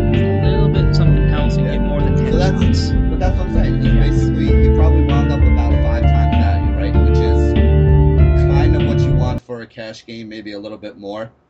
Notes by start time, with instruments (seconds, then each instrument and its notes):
Already playing: ambient pad D3 F3 G3 A#3 G4, twelve-string acoustic guitar D4, electric slide guitar F4
0.12 analog synth bass G1, twelve-string acoustic guitar D4, electric slide guitar G4, snare, closed hi-hat
0.43 analog synth bass G1, electric slide guitar A4, kick
0.74 analog synth bass G1, twelve-string acoustic guitar E4, electric slide guitar A#4, kick, closed hi-hat
1.06 analog synth bass G1, twelve-string acoustic guitar D4, electric slide guitar C5
1.38 analog synth bass A1, twelve-string acoustic guitar D4, snare, closed hi-hat
1.68 analog synth bass G1
1.99 analog synth bass F1, ambient pad C3 A3 E4, twelve-string acoustic guitar A3, closed hi-hat
2.31 analog synth bass F1, twelve-string acoustic guitar C4
2.61 analog synth bass F1, twelve-string acoustic guitar C4, snare, closed hi-hat
2.92 analog synth bass F1, kick
3.23 analog synth bass F1, twelve-string acoustic guitar D4, kick, closed hi-hat
3.54 analog synth bass F1, twelve-string acoustic guitar C4
3.85 analog synth bass G1, twelve-string acoustic guitar C4, snare, closed hi-hat
4.16 analog synth bass C2
4.47 analog synth bass D2, ambient pad A2 D3 D4, twelve-string acoustic guitar A3, electric slide guitar A4, kick, closed hi-hat
4.78 analog synth bass D2, twelve-string acoustic guitar D4
5.09 analog synth bass D2, twelve-string acoustic guitar D4, electric slide guitar A#4, snare, closed hi-hat
5.40 analog synth bass D2, electric slide guitar C5, kick
5.70 analog synth bass D2, twelve-string acoustic guitar E4, electric slide guitar D5, kick, closed hi-hat
6.01 analog synth bass D2, twelve-string acoustic guitar D4, electric slide guitar F5
6.32 analog synth bass E2, twelve-string acoustic guitar D4, snare, closed hi-hat
6.63 analog synth bass C2
6.94 analog synth bass D2, twelve-string acoustic guitar A3, ambient pad C4, electric slide guitar F4, closed hi-hat
7.25 analog synth bass D2, twelve-string acoustic guitar D4
7.56 analog synth bass D2, twelve-string acoustic guitar D4, electric slide guitar G4, snare, closed hi-hat
7.87 analog synth bass D2, kick
8.18 analog synth bass D2, electric slide guitar F4, twelve-string acoustic guitar E5, kick, closed hi-hat
8.49 analog synth bass D2, twelve-string acoustic guitar D4, kick
8.79 analog synth bass E2, twelve-string acoustic guitar D4, snare, closed hi-hat
9.10 analog synth bass F1